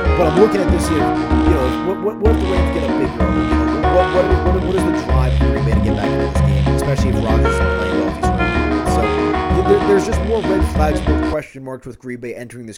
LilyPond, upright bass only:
\new Staff \with { instrumentName = "Upright bass" } { \clef bass \time 4/4 \key ees \minor \tempo 4 = 190 ees,2 ges,4 bes,,4 | ees,8 ees,8 r2 ees,8 r8 | ees,4. ees,16 r16 bes,,4 ees,4 | ees,4. ees,16 r16 bes,,4 ees,4 |
des,4. des,16 r16 aes,,4 des,4 | des,4. des,16 r16 aes,,4 des,4 | ees,4. ees,16 r16 bes,,4 ees,4 | ees,4. ees,16 r16 bes,,4 ees,4 |
ees,4. ees,16 r16 bes,,4 ees,4 | }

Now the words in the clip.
But I'm looking at this if you know, if, what, what, what if the Rams get up big early? You know, what what what, what what is the drive of Green Bay to get back into this game, especially if Rodgers isn't playing well if he's hurt a little bit. So you, there, there's just more red flags, more question marks with Green Bay entering this